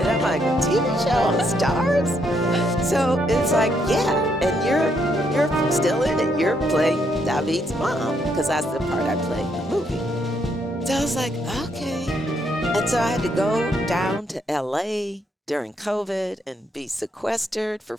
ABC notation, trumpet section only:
X:1
M:6/8
L:1/16
Q:3/8=110
K:Bb
V:1 name="Trumpet section"
f2 d2 c2 d3 A B2 | G2 F2 G2 F3 E F2 | F8- F2 d2 | d2 e2 f2 g2 a2 a2 |
g4 e2 f2 g2 d2 | e2 f2 g2 e3 d c2 | e8 z4 | B3 c d2 d4 =e2 |
f2 d2 B2 c3 G A2 | B12- | B6 B3 c d2 | e2 d2 e2 f2 e2 c2 |
B3 A G2 B3 A G2 |]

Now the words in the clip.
And I'm like, a TV show on Starz? So it's like, yeah. And you're you're still in it. You're playing Daveed's mom because that's the part I play in the movie. So I was like, okay. And so I had to go down to LA during COVID and be sequestered for